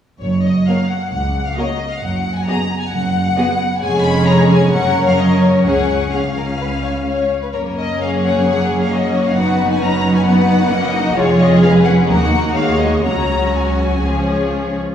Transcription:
0.20 0.59 F#1 soft
0.20 0.59 F#2 soft
0.20 0.42 C#5 soft
0.44 0.67 D#5 soft
0.66 0.76 A#3 soft
0.66 0.76 F#4 soft
0.66 0.76 A#4 soft
0.66 0.76 C#5 soft
0.66 0.89 F5 soft
0.89 1.10 F#5 soft
1.12 1.49 C#2 soft
1.12 1.50 C#2 soft
1.12 1.45 F#5 medium
1.45 1.57 F5 soft
1.56 1.65 A#3 soft
1.56 1.65 F#4 soft
1.56 1.66 A#4 soft
1.56 1.66 C#5 soft
1.56 1.91 D#5 soft
1.90 2.02 F5 medium
2.01 2.40 F#1 soft
2.01 2.40 F#2 soft
2.01 2.35 F#5 medium
2.35 2.47 G#5 soft
2.46 2.56 B3 soft
2.46 2.55 F#4 soft
2.46 2.56 G#4 soft
2.46 2.56 D#5 soft
2.46 2.79 A#5 medium
2.79 2.91 G#5 medium
2.90 3.29 F#1 soft
2.90 3.29 F#2 soft
2.90 3.80 F#5 medium
3.37 3.45 B3 soft
3.37 3.45 F#4 soft
3.37 3.45 G#4 soft
3.37 3.45 D#5 soft
3.81 4.69 F1 soft
3.81 4.69 F2 soft
3.81 4.69 G#3 soft
3.81 4.69 C#4 soft
3.81 4.69 G#4 medium
3.81 4.69 C#5 soft
3.81 4.04 G#5 medium
4.03 4.27 B5 medium
4.26 4.49 A#5 medium
4.49 4.72 G#5 medium
4.72 5.65 F#1 soft
4.72 5.66 F#2 medium
4.72 5.64 C#4 soft
4.72 5.66 A#4 soft
4.72 5.64 C#5 soft
4.72 5.06 F#5 medium
5.07 5.19 F5 medium
5.18 5.42 D#5 medium
5.41 5.65 C#5 medium
5.64 7.33 C#2 soft
5.64 7.34 C#2 soft
5.64 6.13 C#4 soft
5.64 6.12 G#4 soft
5.64 6.12 C#5 soft
5.64 6.12 F#5 medium
6.13 7.32 C#4 soft
6.13 6.21 G#4 soft
6.13 7.31 F5 soft
6.36 6.44 A#4 soft
6.60 6.68 B4 soft
6.84 6.92 C#5 soft
7.07 7.42 C#5 soft
7.42 7.47 B4 soft
7.53 9.33 F#1 soft
7.53 9.34 F#2 soft
7.53 7.98 A#3 soft
7.53 8.43 C#4 soft
7.53 7.97 A#4 soft
7.53 7.61 C#5 medium
7.78 8.01 D#5 medium
7.99 8.46 A#3 soft
7.99 8.91 G#4 soft
7.99 8.90 C#5 soft
7.99 8.09 F5 soft
8.23 8.44 F#5 soft
8.45 9.38 A#3 soft
8.45 9.38 C#4 soft
8.45 8.80 F#5 medium
8.81 8.92 F5 medium
8.91 10.24 F#4 soft
8.91 9.36 C#5 soft
8.91 9.26 D#5 medium
9.25 9.37 F5 medium
9.36 11.13 F#1 soft
9.36 11.13 F#2 soft
9.36 9.81 B3 soft
9.36 10.25 D#4 soft
9.36 10.71 B4 soft
9.36 9.70 F#5 medium
9.70 9.81 G#5 medium
9.81 10.26 C#4 soft
9.81 10.15 A#5 medium
10.15 10.26 G#5 medium
10.25 10.72 B3 soft
10.25 10.71 D#4 soft
10.25 11.14 F#4 soft
10.25 11.14 F#5 medium
10.71 11.17 A#3 soft
10.71 10.94 C#4 medium
10.71 11.16 D#5 medium
10.94 11.17 D#4 medium
11.16 12.07 F1 medium
11.16 12.07 F2 medium
11.16 12.07 G#3 soft
11.16 11.63 F4 medium
11.16 12.08 G#4 soft
11.16 11.39 C#5 medium
11.16 11.62 C#5 medium
11.39 11.62 D#5 medium
11.62 12.09 C#4 medium
11.62 12.09 B4 medium
11.62 11.70 F5 medium
11.84 11.92 F#5 medium
12.08 13.05 D#2 soft
12.08 12.31 A#3 medium
12.08 12.56 D#4 soft
12.08 13.04 F#4 soft
12.08 12.56 A#4 soft
12.08 12.55 F#5 medium
12.32 12.40 A#3 soft
12.56 13.04 G#3 soft
12.56 13.05 A#3 soft
12.56 13.03 C#5 soft
12.56 12.80 F5 medium
12.80 13.05 D#5 medium
13.04 14.01 C#2 soft
13.04 14.04 F#3 soft
13.04 14.02 C#4 soft
13.04 14.01 F#4 soft
13.04 14.01 C#5 soft
13.04 13.54 A#5 medium
13.54 14.52 G#5 soft
14.02 14.78 C#2 soft
14.02 14.80 F3 soft
14.02 14.78 C#4 soft
14.02 14.80 G#4 soft
14.02 14.78 C#5 soft

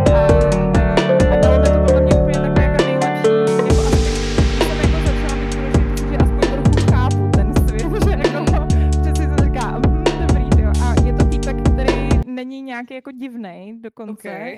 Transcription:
0.06 0.28 D1 loud
0.06 1.20 D3 medium
0.06 3.66 D3 medium
0.06 3.66 F#3 medium
0.06 3.66 F#4 medium
0.06 0.25 D5 loud
0.06 0.93 D5 loud
0.06 kick loud
0.06 closed hi-hat medium
0.29 0.73 F#1 loud
0.29 1.05 A#4 medium
0.29 kick loud
0.29 closed hi-hat medium
0.41 closed hi-hat soft
0.52 1.64 F#3 medium
0.52 closed hi-hat medium
0.75 0.96 D1 loud
0.75 1.18 D4 loud
0.75 kick loud
0.75 closed hi-hat medium
0.97 1.84 A4 medium
0.97 2.11 D5 medium
0.97 snare loud
1.09 1.28 C5 medium
1.19 1.42 D1 loud
1.19 2.33 D4 medium
1.19 kick medium
1.19 closed hi-hat medium
1.32 1.41 D5 medium
1.43 2.08 D2 loud
1.43 2.33 A3 loud
1.43 1.61 D#5 medium
1.43 closed hi-hat medium
1.65 2.79 F#3 medium
1.65 1.84 D5 medium
1.65 closed hi-hat medium
1.88 3.02 D3 medium
1.88 2.07 C5 medium
1.88 closed hi-hat medium
2.11 2.54 D1 loud
2.11 2.98 D5 medium
2.11 kick loud
2.11 closed hi-hat medium
2.34 3.23 A3 medium
2.34 closed hi-hat medium
2.56 2.79 D1 loud
2.56 3.00 D4 medium
2.56 kick loud
2.79 3.22 C5 medium
2.79 3.70 D5 medium
2.79 snare loud
2.79 closed hi-hat medium
3.01 3.70 D4 medium
3.01 3.20 F#5 medium
3.01 closed hi-hat medium
3.24 3.70 A3 loud
3.24 3.67 A4 medium
3.24 3.46 D5 medium
3.24 closed hi-hat medium
3.47 3.70 F#3 medium
3.47 3.69 A4 medium
3.47 open hi-hat medium
3.59 cross-stick medium
3.70 3.92 G1 loud
3.70 12.23 D3 medium
3.70 7.30 A#3 medium
3.70 7.30 G4 medium
3.70 kick loud
3.70 closed hi-hat medium
3.70 downlifter medium
3.93 4.36 G1 loud
3.93 kick loud
3.93 closed hi-hat medium
4.05 closed hi-hat soft
4.15 closed hi-hat medium
4.38 4.82 G1 loud
4.38 kick loud
4.38 closed hi-hat medium
4.61 snare loud
4.83 5.05 G1 loud
4.83 kick medium
4.83 closed hi-hat medium
5.06 5.72 G1 loud
5.06 closed hi-hat medium
5.29 closed hi-hat medium
5.52 closed hi-hat medium
5.74 6.11 G1 loud
5.74 kick loud
5.74 closed hi-hat medium
5.97 closed hi-hat medium
6.09 6.19 A1 loud
6.20 6.56 G1 loud
6.20 kick loud
6.42 snare loud
6.42 closed hi-hat medium
6.55 6.65 F#1 loud
6.65 6.87 G2 loud
6.65 kick medium
6.65 closed hi-hat medium
6.73 closed hi-hat medium
6.77 snare medium
6.77 closed hi-hat medium
6.88 7.32 G2 loud
6.88 kick medium
6.88 closed hi-hat medium
7.11 closed hi-hat medium
7.34 7.55 D1 loud
7.34 10.94 A3 medium
7.34 10.94 F#4 medium
7.34 kick loud
7.34 closed hi-hat medium
7.56 8.00 F#1 loud
7.56 kick loud
7.56 closed hi-hat medium
7.68 closed hi-hat soft
7.79 closed hi-hat medium
8.02 8.24 D1 loud
8.02 kick medium
8.02 closed hi-hat medium
8.24 snare loud
8.47 8.69 D1 loud
8.47 kick medium
8.47 closed hi-hat medium
8.70 9.35 D2 loud
8.70 closed hi-hat medium
8.93 closed hi-hat medium
9.15 closed hi-hat medium
9.38 9.82 D1 loud
9.38 kick loud
9.38 closed hi-hat medium
9.61 closed hi-hat medium
9.84 10.20 D1 loud
9.84 kick loud
10.06 snare loud
10.06 closed hi-hat medium
10.18 10.29 D2 loud
10.29 10.51 F#1 loud
10.29 kick medium
10.29 closed hi-hat medium
10.52 10.95 D2 loud
10.52 kick medium
10.52 closed hi-hat medium
10.74 open hi-hat medium
10.97 11.19 G1 loud
10.97 12.23 A#3 medium
10.97 12.23 G4 medium
10.97 kick loud
10.97 closed hi-hat medium
11.20 11.64 G1 loud
11.20 kick loud
11.20 closed hi-hat medium
11.32 closed hi-hat soft
11.43 closed hi-hat medium
11.65 12.09 G1 loud
11.65 kick medium
11.65 closed hi-hat medium
11.88 snare loud
12.11 12.23 G1 loud
12.11 kick medium
12.11 closed hi-hat medium

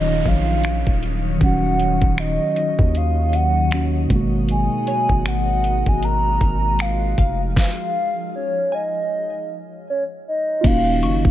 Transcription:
0.00 0.24 D#1 medium
0.00 1.35 D#3 medium
0.00 4.06 D#3 medium
0.00 1.37 F#3 medium
0.00 4.06 F#3 medium
0.00 1.38 C#4 medium
0.00 7.52 D#4 medium
0.00 1.39 F4 medium
0.00 4.06 C#5 medium
0.00 0.29 D#5 loud
0.00 1.38 F5 medium
0.00 downlifter medium
0.26 0.84 A#1 loud
0.26 1.04 F5 loud
0.26 kick medium
0.26 closed hi-hat medium
0.64 finger snap loud
0.64 closed hi-hat medium
0.87 1.39 D#1 loud
0.87 kick medium
1.03 closed hi-hat medium
1.38 1.99 D#1 loud
1.38 3.66 D#3 medium
1.38 3.67 F#3 medium
1.38 4.07 D#5 medium
1.38 kick loud
1.38 closed hi-hat medium
1.43 3.69 C#4 medium
1.43 3.70 F#4 medium
1.43 2.21 F#5 loud
1.80 closed hi-hat medium
2.02 2.39 D#1 loud
2.02 kick medium
2.18 2.98 D#5 loud
2.18 finger snap loud
2.18 closed hi-hat medium
2.56 closed hi-hat medium
2.79 4.06 D#2 loud
2.79 kick medium
2.95 3.37 F5 medium
2.95 closed hi-hat medium
3.33 4.11 F#5 loud
3.33 closed hi-hat medium
3.71 4.10 D#3 soft
3.71 4.10 F#3 soft
3.71 4.11 C#4 soft
3.71 finger snap loud
3.71 closed hi-hat medium
3.75 4.12 F#4 medium
4.07 4.69 G#1 loud
4.07 7.12 B2 medium
4.07 7.14 G#3 medium
4.07 7.15 G#3 medium
4.07 7.15 F#4 medium
4.07 7.15 A#4 medium
4.07 7.53 D#5 medium
4.07 kick loud
4.07 closed hi-hat medium
4.12 7.15 A#3 medium
4.12 7.16 F#4 medium
4.49 5.29 G#5 loud
4.49 closed hi-hat medium
4.87 7.53 C#5 medium
4.87 closed hi-hat medium
5.09 5.83 G#1 loud
5.09 kick medium
5.26 5.90 F#5 loud
5.26 finger snap loud
5.26 closed hi-hat medium
5.64 closed hi-hat medium
5.86 6.39 G#1 loud
5.86 6.06 G#5 loud
5.86 kick medium
6.03 6.83 A#5 loud
6.03 closed hi-hat medium
6.41 7.15 G#1 loud
6.41 kick medium
6.41 closed hi-hat medium
6.79 7.41 F5 loud
6.79 finger snap loud
6.79 closed hi-hat medium
7.18 7.55 F1 loud
7.18 10.18 F5 medium
7.18 kick loud
7.18 closed hi-hat medium
7.56 8.30 F5 loud
7.56 kick loud
7.56 snare medium
8.35 8.76 C#5 medium
8.72 9.88 D#5 medium
8.72 10.99 G#5 medium
9.90 10.04 C#5 medium
10.28 10.68 D#5 loud
10.61 11.05 D#1 loud
10.61 11.31 D#3 medium
10.61 11.31 F#3 medium
10.61 11.31 A#3 medium
10.61 11.31 C#4 medium
10.61 11.31 D#4 medium
10.61 11.31 F4 medium
10.61 kick loud
10.61 closed hi-hat medium
10.61 crash loud
10.65 11.31 C#4 medium
10.65 11.31 D#4 medium
10.65 11.31 F5 loud
11.03 11.24 F#1 loud
11.03 11.31 C#6 medium
11.03 closed hi-hat medium
11.25 11.31 D#1 loud
11.25 kick medium

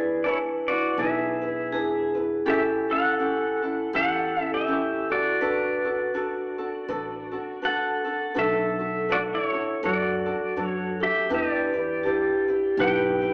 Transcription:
0.00 0.47 E2 medium
0.00 0.24 D4 soft
0.00 0.25 E4 soft
0.00 0.22 G#4 medium
0.00 0.25 B4 soft
0.00 1.69 B4 loud
0.00 0.27 D5 medium
0.24 0.69 D4 medium
0.24 0.68 E4 medium
0.24 0.38 E4 medium
0.24 0.68 G#4 medium
0.24 0.67 B4 medium
0.24 0.36 C#5 medium
0.68 0.97 D4 soft
0.68 0.98 E4 soft
0.68 0.97 F#4 medium
0.68 0.98 B4 soft
0.68 0.99 D5 medium
0.98 2.46 B1 medium
0.98 1.42 D4 medium
0.98 1.42 E4 medium
0.98 1.42 G#4 medium
0.98 2.13 G#4 medium
0.98 1.40 B4 medium
0.98 2.12 E5 medium
1.41 1.72 D4 soft
1.41 1.73 E4 soft
1.41 1.72 B4 medium
1.72 2.16 D4 medium
1.72 2.15 E4 medium
1.72 2.16 G#4 medium
1.72 2.48 G#4 medium
1.72 2.14 B4 medium
2.15 2.45 D4 soft
2.15 2.45 E4 soft
2.15 2.46 B4 soft
2.46 3.42 A1 medium
2.46 2.89 C#4 medium
2.46 2.89 E4 medium
2.46 2.89 G4 medium
2.46 2.60 G4 medium
2.46 5.37 A4 medium
2.46 2.88 A4 medium
2.50 2.61 E5 medium
2.89 3.19 C#4 soft
2.89 3.19 E4 soft
2.89 3.19 A4 soft
2.89 3.90 A4 medium
2.89 3.95 F#5 medium
3.19 3.63 C#4 medium
3.19 3.62 E4 medium
3.19 3.63 G4 medium
3.19 3.61 A4 medium
3.62 3.92 C#4 soft
3.62 3.93 E4 soft
3.62 3.93 A4 soft
3.93 5.41 E2 medium
3.93 4.37 C#4 medium
3.93 4.37 E4 medium
3.93 4.37 G4 medium
3.93 4.36 A4 medium
3.93 4.49 A4 medium
3.93 4.43 F#5 medium
4.37 4.67 C#4 soft
4.37 4.67 E4 soft
4.37 4.67 A4 soft
4.43 4.54 E5 medium
4.54 5.08 G4 medium
4.54 5.11 E5 medium
4.67 5.11 C#4 medium
4.67 5.10 E4 medium
4.67 5.11 G4 medium
4.67 5.08 A4 medium
5.10 5.41 E4 soft
5.10 8.02 F#4 medium
5.10 5.40 A4 medium
5.10 8.02 D5 medium
5.41 6.37 D2 medium
5.41 5.85 D4 medium
5.41 5.84 F#4 medium
5.41 5.83 A4 medium
5.41 5.84 B4 medium
5.41 6.11 B4 medium
5.85 6.13 D4 soft
5.85 6.14 F#4 soft
5.85 6.14 A4 soft
6.14 6.58 D4 medium
6.14 8.02 F#4 medium
6.14 6.58 F#4 medium
6.14 6.57 A4 medium
6.14 6.58 B4 medium
6.58 6.88 D4 soft
6.58 6.88 F#4 medium
6.58 6.88 A4 soft
6.88 7.36 A1 medium
6.88 7.32 D4 medium
6.88 7.32 F#4 medium
6.88 7.30 A4 medium
6.88 7.31 B4 medium
7.32 7.61 D4 soft
7.32 7.62 F#4 soft
7.32 7.61 A4 medium
7.62 8.06 D4 medium
7.62 8.05 F#4 medium
7.62 8.03 A4 medium
7.62 8.33 A4 medium
7.62 8.04 B4 medium
7.62 8.39 F#5 medium
8.05 8.34 D4 soft
8.05 8.35 F#4 soft
8.05 8.34 A4 medium
8.34 9.32 B1 medium
8.34 8.79 D4 medium
8.34 8.79 F#4 medium
8.34 8.78 A4 medium
8.34 11.27 A4 medium
8.34 9.07 A4 medium
8.34 8.78 B4 medium
8.39 9.13 E5 medium
8.79 9.08 D4 soft
8.79 9.09 F#4 soft
8.79 9.08 A4 soft
9.09 9.53 D4 medium
9.09 9.52 F#4 medium
9.09 9.17 F#4 medium
9.09 9.51 A4 medium
9.09 9.52 B4 medium
9.09 9.18 D5 medium
9.34 9.81 E4 medium
9.34 9.85 C#5 medium
9.52 9.82 D4 soft
9.52 9.82 F#4 soft
9.52 9.82 A4 soft
9.83 10.31 F#2 loud
9.83 10.27 D4 medium
9.83 10.25 F#4 medium
9.83 10.98 F#4 medium
9.83 10.25 A4 medium
9.83 10.25 B4 medium
9.83 10.65 D5 medium
10.26 10.56 D4 soft
10.26 10.56 F#4 soft
10.26 10.56 A4 medium
10.56 11.05 F#2 medium
10.56 11.01 D4 medium
10.56 11.01 F#4 medium
10.56 10.99 A4 medium
10.56 11.00 B4 medium
10.65 11.03 C#5 medium
11.00 11.29 D4 soft
11.00 11.30 G4 medium
11.00 11.30 A4 medium
11.00 11.33 E5 medium
11.30 12.26 E2 medium
11.30 11.74 D4 medium
11.30 11.74 E4 medium
11.30 11.74 G4 medium
11.30 12.06 B4 medium
11.30 11.72 B4 medium
11.34 12.76 G4 medium
11.34 12.81 D5 medium
11.74 12.04 D4 soft
11.74 12.04 E4 soft
11.74 12.04 B4 soft
12.03 12.48 D4 medium
12.03 12.48 E4 medium
12.03 13.33 G4 medium
12.03 12.48 G4 medium
12.03 12.47 B4 medium
12.48 12.78 D4 soft
12.48 12.78 E4 soft
12.48 12.78 B4 medium
12.77 13.25 B1 loud
12.77 13.22 D4 medium
12.77 13.21 E4 medium
12.77 13.22 G4 medium
12.77 13.20 B4 medium
12.77 13.33 B4 medium
12.77 13.33 G5 medium
13.21 13.33 D4 soft
13.21 13.33 E4 soft
13.21 13.33 B4 medium

